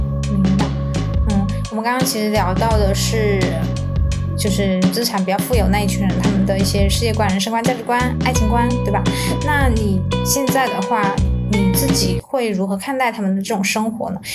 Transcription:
0.00 0.91 C#2 medium
0.00 12.20 C#5 medium
0.23 closed hi-hat medium
0.45 snare soft
0.59 snare loud
0.59 closed hi-hat medium
0.94 1.62 G#1 medium
0.94 snare soft
0.94 closed hi-hat medium
1.14 kick medium
1.30 closed hi-hat medium
1.49 closed hi-hat soft
1.65 closed hi-hat medium
2.00 snare loud
2.00 closed hi-hat medium
2.35 2.53 G#1 medium
2.35 closed hi-hat medium
2.55 2.69 C#2 medium
2.55 snare soft
2.71 3.74 B1 medium
2.71 kick medium
2.71 closed hi-hat medium
3.06 closed hi-hat medium
3.41 snare loud
3.41 closed hi-hat medium
3.62 snare soft
3.76 4.44 F#1 medium
3.76 closed hi-hat medium
3.96 kick medium
4.12 closed hi-hat medium
4.47 4.65 B1 medium
4.47 closed hi-hat medium
4.82 snare loud
4.82 closed hi-hat medium
5.02 closed hi-hat soft
5.18 closed hi-hat medium
5.39 snare medium
5.53 6.56 B1 medium
5.53 kick loud
5.53 closed hi-hat medium
5.88 closed hi-hat medium
6.10 snare soft
6.23 snare loud
6.23 closed hi-hat medium
6.59 7.27 F#1 medium
6.59 snare soft
6.59 closed hi-hat medium
6.78 kick medium
6.94 closed hi-hat medium
7.14 closed hi-hat soft
7.29 closed hi-hat medium
7.64 snare loud
7.64 closed hi-hat medium
8.00 8.32 D#2 medium
8.00 closed hi-hat medium
8.21 snare soft
8.35 9.38 B1 medium
8.35 9.00 B4 medium
8.35 kick loud
8.35 closed hi-hat medium
8.71 closed hi-hat medium
9.06 9.55 B4 medium
9.06 snare loud
9.06 closed hi-hat medium
9.27 snare soft
9.41 10.09 F#1 medium
9.41 closed hi-hat medium
9.61 kick medium
9.76 closed hi-hat medium
10.12 10.30 B1 medium
10.12 10.61 B4 medium
10.12 closed hi-hat medium
10.47 snare loud
10.47 closed hi-hat medium
10.67 11.14 B4 medium
10.67 closed hi-hat soft
10.82 closed hi-hat medium
11.03 snare medium
11.18 12.20 B1 medium
11.18 kick loud
11.18 closed hi-hat medium
11.53 12.18 A#4 medium
11.53 closed hi-hat medium
11.74 snare soft
11.88 snare loud
11.88 closed hi-hat medium

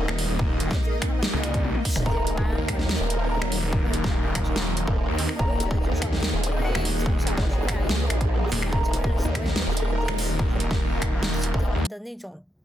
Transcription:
0.00 11.87 A#3 medium
0.00 11.87 D#4 medium
0.00 2.05 D#5 medium
0.08 0.27 D#1 loud
0.08 finger snap medium
0.18 open hi-hat medium
0.29 0.69 D#1 loud
0.39 kick loud
0.60 closed hi-hat medium
0.71 kick loud
0.71 snare soft
1.02 finger snap medium
1.02 kick medium
1.02 closed hi-hat medium
1.23 snare loud
1.33 1.73 C#2 loud
1.43 finger snap medium
1.43 closed hi-hat medium
1.54 kick loud
1.54 closed hi-hat soft
1.64 high tom medium
1.75 high tom medium
1.85 kick medium
1.85 open hi-hat medium
1.96 2.04 D#1 loud
1.96 finger snap medium
1.96 mid tom medium
2.06 2.46 D#1 loud
2.06 2.60 A#4 medium
2.06 5.38 A#4 medium
2.06 2.60 A#5 loud
2.06 kick loud
2.27 closed hi-hat medium
2.37 kick loud
2.48 2.57 D#1 medium
2.58 2.98 D#2 medium
2.68 finger snap medium
2.68 kick medium
2.68 closed hi-hat medium
2.79 snare soft
2.89 snare loud
3.00 3.40 D#1 loud
3.10 closed hi-hat medium
3.31 5.31 A#4 medium
3.31 5.31 A#5 medium
3.42 3.61 D#1 loud
3.42 finger snap medium
3.52 open hi-hat loud
3.62 4.02 D#1 loud
3.73 kick loud
3.93 closed hi-hat medium
4.04 4.86 D#1 loud
4.04 kick loud
4.04 snare soft
4.35 finger snap medium
4.35 kick medium
4.35 closed hi-hat medium
4.56 snare loud
4.77 closed hi-hat medium
4.87 5.07 D#1 loud
4.87 kick loud
5.08 5.27 D#2 loud
5.18 open hi-hat medium
5.29 finger snap medium
5.39 5.79 D#1 loud
5.39 8.71 G#4 medium
5.39 5.94 A#4 medium
5.39 5.94 A#5 loud
5.39 kick loud
5.60 closed hi-hat medium
5.71 kick loud
5.81 5.90 D#1 loud
5.92 6.32 D#2 loud
6.02 finger snap medium
6.02 kick medium
6.02 closed hi-hat medium
6.13 snare soft
6.23 snare loud
6.33 6.73 D#1 loud
6.44 closed hi-hat medium
6.64 8.64 F#4 medium
6.64 8.65 F#5 medium
6.75 6.94 D#1 loud
6.75 finger snap medium
6.85 open hi-hat medium
6.96 7.36 D#1 loud
7.06 kick loud
7.27 closed hi-hat medium
7.38 7.57 F#1 loud
7.38 kick loud
7.38 snare soft
7.58 7.88 F#1 loud
7.68 finger snap medium
7.68 kick medium
7.68 closed hi-hat medium
7.89 8.09 C#2 loud
7.89 snare loud
8.10 8.50 A#1 loud
8.10 finger snap medium
8.10 closed hi-hat medium
8.21 kick loud
8.21 closed hi-hat soft
8.52 8.71 D#1 loud
8.52 open hi-hat medium
8.62 finger snap medium
8.73 9.13 D#1 loud
8.73 9.27 A#4 medium
8.73 11.87 A#4 medium
8.73 9.27 A#5 loud
8.73 kick loud
8.93 closed hi-hat medium
9.04 kick loud
9.14 9.23 D#1 loud
9.25 9.65 D#2 loud
9.35 finger snap medium
9.35 kick medium
9.35 closed hi-hat medium
9.46 snare soft
9.56 snare loud
9.67 10.07 D#1 loud
9.77 closed hi-hat medium
9.98 11.87 A#4 medium
9.98 11.87 A#5 loud
10.08 10.27 D#1 loud
10.08 finger snap medium
10.18 open hi-hat medium
10.29 10.69 D#1 loud
10.39 kick loud
10.60 closed hi-hat medium
10.71 11.52 D#1 loud
10.71 kick loud
10.71 snare soft
11.02 finger snap medium
11.02 kick medium
11.02 closed hi-hat medium
11.23 snare loud
11.44 closed hi-hat medium
11.54 11.73 D#1 loud
11.54 kick loud
11.75 11.87 D#2 loud

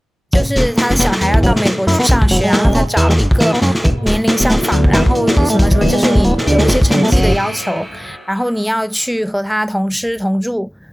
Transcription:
0.33 0.42 F#1 loud
0.33 0.39 F#3 medium
0.33 kick loud
0.33 closed hi-hat medium
0.56 0.64 E1 loud
0.56 snare soft
0.56 closed hi-hat medium
0.78 snare loud
0.78 closed hi-hat medium
0.90 0.96 F#1 loud
0.90 snare soft
0.99 1.08 E1 medium
0.99 1.05 B3 medium
0.99 snare soft
0.99 closed hi-hat medium
1.12 snare soft
1.21 1.45 E2 medium
1.21 closed hi-hat medium
1.34 kick loud
1.43 1.51 F#1 loud
1.43 1.53 F#3 loud
1.43 kick medium
1.43 closed hi-hat medium
1.56 snare soft
1.65 snare loud
1.65 closed hi-hat medium
1.87 1.95 F#2 loud
1.87 1.98 E4 medium
1.87 snare soft
1.87 closed hi-hat medium
1.99 2.07 B3 loud
1.99 snare soft
2.09 2.17 F#1 loud
2.09 kick loud
2.09 closed hi-hat loud
2.22 kick loud
2.31 2.39 E1 loud
2.31 2.40 F#3 loud
2.31 open hi-hat medium
2.44 2.74 G#3 medium
2.53 snare loud
2.53 closed hi-hat medium
2.65 2.71 F#1 loud
2.65 kick medium
2.75 2.83 E1 medium
2.75 2.84 C#4 medium
2.75 closed hi-hat medium
2.96 3.20 E2 medium
2.96 3.08 E3 loud
2.96 closed hi-hat medium
3.09 3.13 G#3 loud
3.09 snare medium
3.18 3.27 F#1 loud
3.18 closed hi-hat medium
3.31 kick medium
3.40 3.52 E3 medium
3.40 snare loud
3.40 closed hi-hat medium
3.53 3.60 B3 loud
3.53 snare soft
3.62 3.70 F#2 medium
3.62 3.72 C#4 medium
3.62 snare medium
3.62 closed hi-hat medium
3.75 snare medium
3.84 3.93 E1 loud
3.84 3.90 E3 medium
3.84 7.10 B3 medium
3.84 7.10 E4 medium
3.84 5.58 F#4 medium
3.84 7.10 D5 medium
3.84 kick loud
3.84 closed hi-hat medium
4.06 4.14 D1 loud
4.06 snare soft
4.06 closed hi-hat medium
4.27 snare loud
4.27 closed hi-hat medium
4.40 4.46 E1 loud
4.40 snare soft
4.50 4.58 D1 medium
4.50 4.55 A3 medium
4.50 snare medium
4.50 closed hi-hat medium
4.63 snare soft
4.71 4.95 D2 medium
4.71 closed hi-hat medium
4.84 kick medium
4.93 5.02 E1 loud
4.93 5.03 E3 loud
4.93 snare loud
4.93 closed hi-hat medium
5.06 kick medium
5.15 closed hi-hat medium
5.27 snare loud
5.27 closed hi-hat medium
5.37 5.45 E2 loud
5.37 5.49 D4 medium
5.37 kick medium
5.50 5.57 A3 loud
5.50 closed hi-hat medium
5.59 5.68 E1 loud
5.59 7.11 G#4 medium
5.59 kick loud
5.59 closed hi-hat medium
5.71 kick loud
5.81 5.89 D1 loud
5.81 5.91 E3 loud
5.81 open hi-hat medium
5.94 6.24 G#3 medium
6.03 snare loud
6.03 closed hi-hat medium
6.15 6.22 E1 loud
6.15 kick medium
6.24 6.33 D1 medium
6.24 6.34 B3 medium
6.24 closed hi-hat medium
6.38 snare soft
6.47 6.70 D2 medium
6.47 6.59 D3 loud
6.47 closed hi-hat medium
6.58 6.64 G#3 loud
6.58 snare medium
6.68 6.77 E1 loud
6.68 snare loud
6.68 closed hi-hat medium
6.82 kick medium
6.90 7.03 D3 medium
6.90 snare loud
6.90 closed hi-hat loud
7.03 7.10 A3 loud
7.03 snare soft
7.12 7.33 F#1 loud
7.12 7.33 F#3 medium
7.12 kick loud
7.12 crash medium

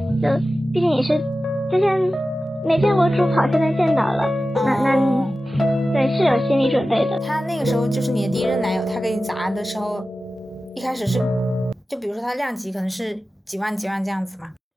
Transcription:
0.08 1.07 B2 medium
0.08 1.08 D#3 soft
0.08 1.08 A3 medium
1.10 1.43 C#5 medium
1.44 2.16 C#5 medium
2.13 2.64 D#5 medium
2.77 5.52 C#3 medium
2.77 5.54 G#3 medium
2.83 5.56 E4 medium
2.83 3.19 B4 loud
2.83 5.57 B4 medium
2.90 5.59 E5 medium
3.18 3.54 C#5 medium
3.53 3.86 E5 loud
3.87 4.23 E5 loud
4.22 4.54 C#5 medium
4.56 4.62 B4 medium
4.85 4.91 C5 medium
4.91 5.62 C#5 medium
5.54 7.60 C#3 medium
5.54 7.61 G#3 medium
5.60 7.63 E4 medium
5.60 6.31 E5 loud
5.64 7.65 B4 medium
5.64 7.66 E5 medium
6.29 6.61 C#5 medium
6.63 6.99 B4 medium
6.98 7.63 C#5 medium
7.61 8.34 C#3 soft
7.61 7.67 A#4 medium
7.65 8.35 G#3 soft
7.65 8.36 E4 soft
7.65 8.17 B4 medium
7.65 8.36 B4 medium
7.70 8.37 D#5 medium
8.31 11.05 F#3 medium
8.31 11.06 F#4 medium
8.36 11.08 A4 medium
8.36 11.09 A#4 medium
8.41 11.10 D5 medium
8.41 11.12 E5 medium
11.07 11.73 B2 medium
11.07 11.73 F#3 medium
11.14 11.73 A4 medium
11.14 11.73 C#5 medium
11.20 11.73 D#5 medium

